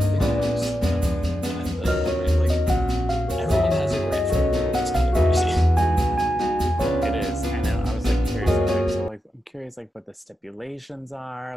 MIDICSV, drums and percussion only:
0, 0, Header, 1, 2, 480
1, 0, Start_track
1, 0, Key_signature, -6, "minor"
1, 0, Tempo, 412939
1, 230, Time_signature, 4, 2, 24, 8
1, 10557, End_track
2, 0, Start_track
2, 0, Title_t, "Drums"
2, 1, Note_on_c, 9, 36, 20
2, 1, Note_on_c, 9, 38, 19
2, 12, Note_on_c, 9, 82, 59
2, 117, Note_off_c, 9, 38, 0
2, 118, Note_off_c, 9, 36, 0
2, 129, Note_off_c, 9, 82, 0
2, 242, Note_on_c, 9, 36, 50
2, 244, Note_on_c, 9, 37, 49
2, 244, Note_on_c, 9, 38, 19
2, 248, Note_on_c, 9, 82, 53
2, 358, Note_off_c, 9, 36, 0
2, 360, Note_off_c, 9, 37, 0
2, 360, Note_off_c, 9, 38, 0
2, 365, Note_off_c, 9, 82, 0
2, 481, Note_on_c, 9, 38, 23
2, 488, Note_on_c, 9, 82, 27
2, 597, Note_off_c, 9, 38, 0
2, 604, Note_off_c, 9, 82, 0
2, 718, Note_on_c, 9, 37, 51
2, 718, Note_on_c, 9, 38, 21
2, 726, Note_on_c, 9, 82, 49
2, 834, Note_off_c, 9, 37, 0
2, 834, Note_off_c, 9, 38, 0
2, 842, Note_off_c, 9, 82, 0
2, 955, Note_on_c, 9, 38, 20
2, 957, Note_on_c, 9, 36, 20
2, 960, Note_on_c, 9, 82, 52
2, 1072, Note_off_c, 9, 38, 0
2, 1073, Note_off_c, 9, 36, 0
2, 1076, Note_off_c, 9, 82, 0
2, 1188, Note_on_c, 9, 82, 64
2, 1192, Note_on_c, 9, 38, 21
2, 1195, Note_on_c, 9, 36, 51
2, 1304, Note_off_c, 9, 82, 0
2, 1308, Note_off_c, 9, 38, 0
2, 1312, Note_off_c, 9, 36, 0
2, 1428, Note_on_c, 9, 82, 24
2, 1434, Note_on_c, 9, 38, 21
2, 1544, Note_off_c, 9, 82, 0
2, 1551, Note_off_c, 9, 38, 0
2, 1660, Note_on_c, 9, 82, 53
2, 1665, Note_on_c, 9, 37, 53
2, 1665, Note_on_c, 9, 38, 22
2, 1776, Note_off_c, 9, 82, 0
2, 1782, Note_off_c, 9, 37, 0
2, 1782, Note_off_c, 9, 38, 0
2, 1907, Note_on_c, 9, 82, 54
2, 1913, Note_on_c, 9, 36, 21
2, 1919, Note_on_c, 9, 38, 19
2, 2024, Note_off_c, 9, 82, 0
2, 2029, Note_off_c, 9, 36, 0
2, 2036, Note_off_c, 9, 38, 0
2, 2151, Note_on_c, 9, 82, 52
2, 2153, Note_on_c, 9, 36, 50
2, 2156, Note_on_c, 9, 38, 19
2, 2156, Note_on_c, 9, 49, 55
2, 2267, Note_off_c, 9, 82, 0
2, 2269, Note_off_c, 9, 36, 0
2, 2273, Note_off_c, 9, 38, 0
2, 2273, Note_off_c, 9, 49, 0
2, 2385, Note_on_c, 9, 82, 27
2, 2395, Note_on_c, 9, 37, 56
2, 2395, Note_on_c, 9, 38, 20
2, 2501, Note_off_c, 9, 82, 0
2, 2512, Note_off_c, 9, 37, 0
2, 2512, Note_off_c, 9, 38, 0
2, 2638, Note_on_c, 9, 38, 22
2, 2641, Note_on_c, 9, 82, 50
2, 2755, Note_off_c, 9, 38, 0
2, 2758, Note_off_c, 9, 82, 0
2, 2866, Note_on_c, 9, 82, 57
2, 2872, Note_on_c, 9, 36, 22
2, 2880, Note_on_c, 9, 38, 22
2, 2982, Note_off_c, 9, 82, 0
2, 2989, Note_off_c, 9, 36, 0
2, 2996, Note_off_c, 9, 38, 0
2, 3107, Note_on_c, 9, 82, 65
2, 3112, Note_on_c, 9, 37, 53
2, 3112, Note_on_c, 9, 38, 20
2, 3113, Note_on_c, 9, 36, 51
2, 3223, Note_off_c, 9, 82, 0
2, 3228, Note_off_c, 9, 37, 0
2, 3228, Note_off_c, 9, 38, 0
2, 3229, Note_off_c, 9, 36, 0
2, 3350, Note_on_c, 9, 82, 23
2, 3357, Note_on_c, 9, 38, 21
2, 3466, Note_off_c, 9, 82, 0
2, 3473, Note_off_c, 9, 38, 0
2, 3591, Note_on_c, 9, 38, 22
2, 3707, Note_off_c, 9, 38, 0
2, 3828, Note_on_c, 9, 38, 21
2, 3833, Note_on_c, 9, 36, 20
2, 3836, Note_on_c, 9, 82, 59
2, 3945, Note_off_c, 9, 38, 0
2, 3949, Note_off_c, 9, 36, 0
2, 3952, Note_off_c, 9, 82, 0
2, 4066, Note_on_c, 9, 37, 48
2, 4066, Note_on_c, 9, 38, 19
2, 4070, Note_on_c, 9, 36, 49
2, 4071, Note_on_c, 9, 82, 53
2, 4183, Note_off_c, 9, 37, 0
2, 4183, Note_off_c, 9, 38, 0
2, 4187, Note_off_c, 9, 36, 0
2, 4188, Note_off_c, 9, 82, 0
2, 4304, Note_on_c, 9, 38, 20
2, 4311, Note_on_c, 9, 82, 25
2, 4421, Note_off_c, 9, 38, 0
2, 4427, Note_off_c, 9, 82, 0
2, 4540, Note_on_c, 9, 37, 53
2, 4540, Note_on_c, 9, 38, 22
2, 4656, Note_off_c, 9, 37, 0
2, 4656, Note_off_c, 9, 38, 0
2, 4783, Note_on_c, 9, 38, 21
2, 4788, Note_on_c, 9, 36, 22
2, 4789, Note_on_c, 9, 82, 56
2, 4899, Note_off_c, 9, 38, 0
2, 4904, Note_off_c, 9, 36, 0
2, 4905, Note_off_c, 9, 82, 0
2, 5020, Note_on_c, 9, 38, 21
2, 5024, Note_on_c, 9, 82, 62
2, 5029, Note_on_c, 9, 36, 52
2, 5136, Note_off_c, 9, 38, 0
2, 5140, Note_off_c, 9, 82, 0
2, 5145, Note_off_c, 9, 36, 0
2, 5260, Note_on_c, 9, 38, 22
2, 5262, Note_on_c, 9, 82, 25
2, 5377, Note_off_c, 9, 38, 0
2, 5378, Note_off_c, 9, 82, 0
2, 5503, Note_on_c, 9, 82, 51
2, 5504, Note_on_c, 9, 37, 53
2, 5504, Note_on_c, 9, 38, 21
2, 5620, Note_off_c, 9, 37, 0
2, 5620, Note_off_c, 9, 38, 0
2, 5620, Note_off_c, 9, 82, 0
2, 5748, Note_on_c, 9, 36, 22
2, 5749, Note_on_c, 9, 82, 59
2, 5750, Note_on_c, 9, 38, 20
2, 5865, Note_off_c, 9, 36, 0
2, 5865, Note_off_c, 9, 82, 0
2, 5866, Note_off_c, 9, 38, 0
2, 5984, Note_on_c, 9, 38, 19
2, 5984, Note_on_c, 9, 82, 54
2, 5987, Note_on_c, 9, 36, 49
2, 6100, Note_off_c, 9, 38, 0
2, 6100, Note_off_c, 9, 82, 0
2, 6103, Note_off_c, 9, 36, 0
2, 6221, Note_on_c, 9, 37, 51
2, 6221, Note_on_c, 9, 38, 20
2, 6233, Note_on_c, 9, 82, 28
2, 6337, Note_off_c, 9, 37, 0
2, 6337, Note_off_c, 9, 38, 0
2, 6349, Note_off_c, 9, 82, 0
2, 6464, Note_on_c, 9, 38, 23
2, 6581, Note_off_c, 9, 38, 0
2, 6705, Note_on_c, 9, 82, 57
2, 6706, Note_on_c, 9, 36, 22
2, 6709, Note_on_c, 9, 38, 22
2, 6821, Note_off_c, 9, 82, 0
2, 6822, Note_off_c, 9, 36, 0
2, 6826, Note_off_c, 9, 38, 0
2, 6942, Note_on_c, 9, 82, 66
2, 6948, Note_on_c, 9, 36, 54
2, 6948, Note_on_c, 9, 37, 55
2, 6948, Note_on_c, 9, 38, 22
2, 7058, Note_off_c, 9, 82, 0
2, 7064, Note_off_c, 9, 36, 0
2, 7064, Note_off_c, 9, 37, 0
2, 7064, Note_off_c, 9, 38, 0
2, 7187, Note_on_c, 9, 38, 20
2, 7189, Note_on_c, 9, 82, 26
2, 7304, Note_off_c, 9, 38, 0
2, 7306, Note_off_c, 9, 82, 0
2, 7432, Note_on_c, 9, 38, 21
2, 7548, Note_off_c, 9, 38, 0
2, 7669, Note_on_c, 9, 38, 22
2, 7669, Note_on_c, 9, 82, 58
2, 7670, Note_on_c, 9, 36, 22
2, 7785, Note_off_c, 9, 38, 0
2, 7785, Note_off_c, 9, 82, 0
2, 7786, Note_off_c, 9, 36, 0
2, 7900, Note_on_c, 9, 82, 58
2, 7910, Note_on_c, 9, 37, 51
2, 7910, Note_on_c, 9, 38, 21
2, 7911, Note_on_c, 9, 36, 49
2, 8017, Note_off_c, 9, 82, 0
2, 8026, Note_off_c, 9, 37, 0
2, 8026, Note_off_c, 9, 38, 0
2, 8027, Note_off_c, 9, 36, 0
2, 8152, Note_on_c, 9, 38, 21
2, 8155, Note_on_c, 9, 82, 26
2, 8268, Note_off_c, 9, 38, 0
2, 8271, Note_off_c, 9, 82, 0
2, 8388, Note_on_c, 9, 82, 49
2, 8391, Note_on_c, 9, 37, 50
2, 8391, Note_on_c, 9, 38, 20
2, 8504, Note_off_c, 9, 82, 0
2, 8507, Note_off_c, 9, 37, 0
2, 8507, Note_off_c, 9, 38, 0
2, 8632, Note_on_c, 9, 82, 55
2, 8633, Note_on_c, 9, 38, 21
2, 8634, Note_on_c, 9, 36, 23
2, 8748, Note_off_c, 9, 82, 0
2, 8750, Note_off_c, 9, 36, 0
2, 8750, Note_off_c, 9, 38, 0
2, 8872, Note_on_c, 9, 38, 21
2, 8876, Note_on_c, 9, 36, 51
2, 8880, Note_on_c, 9, 82, 68
2, 8988, Note_off_c, 9, 38, 0
2, 8993, Note_off_c, 9, 36, 0
2, 8996, Note_off_c, 9, 82, 0
2, 9117, Note_on_c, 9, 82, 25
2, 9127, Note_on_c, 9, 38, 21
2, 9233, Note_off_c, 9, 82, 0
2, 9243, Note_off_c, 9, 38, 0
2, 9350, Note_on_c, 9, 37, 52
2, 9350, Note_on_c, 9, 38, 22
2, 9357, Note_on_c, 9, 82, 49
2, 9466, Note_off_c, 9, 37, 0
2, 9466, Note_off_c, 9, 38, 0
2, 9474, Note_off_c, 9, 82, 0
2, 9592, Note_on_c, 9, 82, 57
2, 9597, Note_on_c, 9, 36, 20
2, 9602, Note_on_c, 9, 38, 23
2, 9709, Note_off_c, 9, 82, 0
2, 9713, Note_off_c, 9, 36, 0
2, 9718, Note_off_c, 9, 38, 0
2, 9835, Note_on_c, 9, 38, 21
2, 9838, Note_on_c, 9, 36, 49
2, 9843, Note_on_c, 9, 82, 55
2, 9951, Note_off_c, 9, 38, 0
2, 9954, Note_off_c, 9, 36, 0
2, 9959, Note_off_c, 9, 82, 0
2, 10076, Note_on_c, 9, 37, 55
2, 10076, Note_on_c, 9, 38, 22
2, 10081, Note_on_c, 9, 82, 26
2, 10193, Note_off_c, 9, 37, 0
2, 10193, Note_off_c, 9, 38, 0
2, 10197, Note_off_c, 9, 82, 0
2, 10319, Note_on_c, 9, 38, 21
2, 10436, Note_off_c, 9, 38, 0
2, 10557, End_track
0, 0, End_of_file